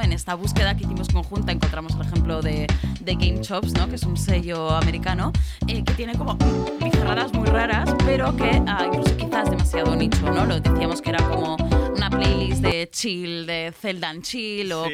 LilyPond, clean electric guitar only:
\new Staff \with { instrumentName = "Clean electric guitar" } { \time 4/4 \key b \minor \tempo 4 = 113 r1 | r1 | r1 | r8 d'16 e'16 r16 fis'16 r16 e'16 d'16 r8 b16 r8 b16 r16 |
b16 r8 d'16 r16 e'16 r16 d'16 r8 b16 a16 r16 d'16 b16 r16 | r8 d'16 e'16 r16 fis'16 r16 e'16 d'16 r8 c'16 r8 c'16 r16 | }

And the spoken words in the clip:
En esta búsqueda que hicimos conjunta encontramos el ejemplo de, de Game Chops, ¿no? que es un sello americano eh, que tiene como mm, bizarradas muy raras, pero que ah, incluso quizás demasiado nicho. ¿no? Lo decíamos que era como una playlist de chill, de Zelda and chill o Sí,